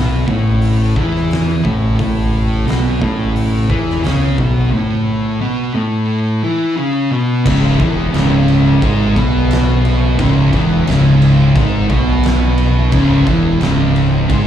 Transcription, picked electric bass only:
Already playing: B1
0.28 A1
0.96 E2
1.65 A1
1.99 A1
2.67 B1
3.02 A1
3.70 E2
4.04 C#2
4.38 B1
7.46 C#1
7.80 E1
8.14 C#1
8.83 G#1
9.16 B1
10.19 C#1
10.53 E1
10.87 C#1
11.56 G#1
11.89 B1
12.92 C#1
13.27 E1
13.61 C#1
14.30 G#1

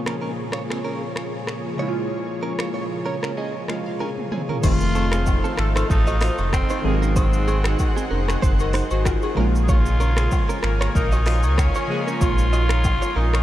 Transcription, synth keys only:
Already playing: C#3 G#3 A#3 F4
1.77 C#3 G#3 A#3
1.82 E4
1.88 F4
3.06 C#5
3.37 D#5
3.67 C3 G#3 A#3 F4 F5
3.74 C#3
3.86 F5
4.00 G#5
4.32 G#5
4.61 D#3 F3 A3 C4
4.66 F4
6.82 D#3 F#3 G#3 C4
6.87 F4
6.94 F#4
8.60 A#4 D#5
8.91 F#4 C5
9.06 F4 A#4
9.23 D#4 G#4
9.35 C#3 F3 G#3 A#3
9.40 F4
11.87 C#3 F3 G#3 A#3
11.92 D#4
11.99 F4

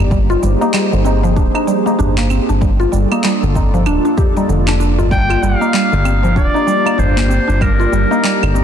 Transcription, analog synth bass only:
0.00 G1
0.43 G1
0.93 G1
1.37 D1
1.99 G1
2.49 G1
2.93 G1
3.43 G1
3.86 D1
4.49 F1
4.99 G1
5.43 G1
5.93 G1
6.36 D1
6.98 G1
7.49 G1
7.92 G1
8.43 G1

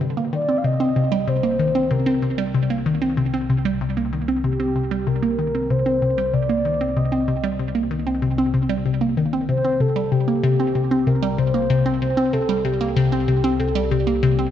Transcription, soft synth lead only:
0.34 D5
0.58 F5
0.65 D#5
1.29 C5
1.92 A#4
4.44 G4
5.07 A#4
5.71 C5
6.33 D5
6.97 D#5
9.49 C5
9.81 A4
10.12 G4
11.07 A#4
11.38 C5
12.01 C5
12.33 A4
12.64 G4
13.59 A4
13.91 G4

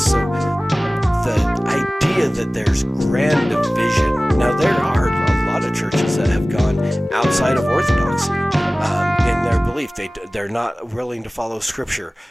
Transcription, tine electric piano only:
0.05 D3 G3 C4 F4 A#4
2.98 D3 G3 C4 F4 A#4
4.29 D3 G3 C4 F4 A4
4.94 D3 G3 C4 F4 A4
5.92 D3 G3 C4 F4 A4
6.58 G4 A#4
6.77 A#4 D5
6.91 A4 C5
7.10 G4 A#4
7.23 D#3 G#3 C#4 F#4 A#4
7.88 D3 G3 C4 F4 A#4

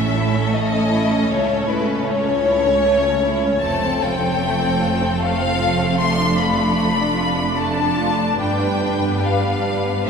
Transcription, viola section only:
Already playing: A3 C#4
3.64 A3 C4
6.00 D4
8.42 G3

